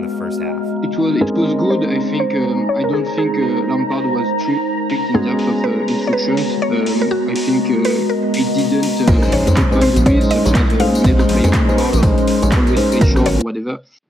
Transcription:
Already playing: G#3 B3 C#4 F#4 G#4 B4 D#5 A#5 F6
0.47 open hi-hat
0.96 open hi-hat
1.21 G#3 C4 C#4 D#4 G#4 A#4 C5 A#5
1.45 open hi-hat
1.70 C5
1.95 open hi-hat
2.20 C5
2.44 open hi-hat
2.69 C#5
2.84 A#4
2.93 G#4, open hi-hat
3.18 G#4
3.42 open hi-hat
3.91 open hi-hat
4.41 open hi-hat
4.90 open hi-hat
5.14 G#3 B3 C#4 F#4 G#4 C#5
5.39 open hi-hat
5.64 B4
5.88 open hi-hat
6.07 C#5
6.13 B4
6.37 open hi-hat
6.62 C#5
6.86 open hi-hat
7.01 A#4
7.11 F#4 D#5
7.36 open hi-hat
7.85 B4, open hi-hat
8.09 A#4
8.34 open hi-hat
8.58 open hi-hat
8.83 open hi-hat
9.07 A#1 G#3 C#4 D#4 A#4 C5 C6, kick, closed hi-hat, crash, ride, tambourine, impact
9.22 cross-stick, snare, tambourine
9.32 A#1 C#5, open hi-hat, ride
9.47 F2 G#3 C#4 D#4 C5, closed hi-hat, tambourine
9.57 kick, snare, clap, closed hi-hat, ride, tambourine
9.72 G#3 C#4 D#4 C5, tambourine
9.81 C5, open hi-hat, ride
9.96 A#1, closed hi-hat, tambourine
10.06 A#1 G#3 C#4 D#4 C5 C#5, kick, closed hi-hat, ride, tambourine
10.21 closed hi-hat, tambourine
10.31 D#5, open hi-hat, ride
10.45 A#1 G#3 C#4 D#4 C#5, closed hi-hat, tambourine
10.55 kick, snare, clap, closed hi-hat, ride, tambourine
10.70 closed hi-hat, ride, tambourine
10.80 G#3 C#4 D#4 C5 F5, open hi-hat, ride
10.95 tambourine
11.04 A#1 G#3 C#4 D#4 C5, kick, closed hi-hat, ride, tambourine
11.19 cross-stick, snare, tambourine
11.29 A#1, open hi-hat, ride
11.44 F2 G#3 C#4 D#4 C5, snare, closed hi-hat, tambourine
11.53 kick, snare, clap, closed hi-hat, ride, tambourine
11.68 G#3 C#4 D#4 C5, tambourine
11.78 open hi-hat, ride
11.93 A#1, closed hi-hat, tambourine
12.03 A#1 G#3 C#4 D#4 C5, kick, closed hi-hat, ride, tambourine
12.18 closed hi-hat, tambourine
12.27 open hi-hat, ride
12.42 A#1 G#3 C#4 D#4 C#5, closed hi-hat, tambourine
12.52 kick, snare, clap, closed hi-hat, ride, tambourine
12.67 closed hi-hat, tambourine
12.77 G#3 C#4 D#4 C5, open hi-hat
12.92 tambourine
13.01 G#1 F#3 B3 C#4 F#4 A#4 C#5, kick, closed hi-hat, ride, tambourine
13.16 cross-stick, snare, tambourine
13.26 G#1 C#5, open hi-hat, ride

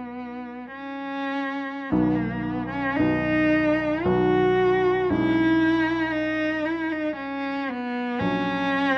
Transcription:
Already playing: B1 D#3 F#3 B3
0.72 C#4
1.90 B1 D#3 F#3 B3
2.15 A#3
2.43 B3
2.69 C#4
2.96 B1 D#3 F#3 B3 D#4
4.03 B1 D#3 F#3 B3 F#4
5.10 B1 G#3 C#4 E4
6.12 D#4
6.65 E4
6.92 D#4
7.16 C#4
7.70 B3
8.19 A#1 F#3 C#4

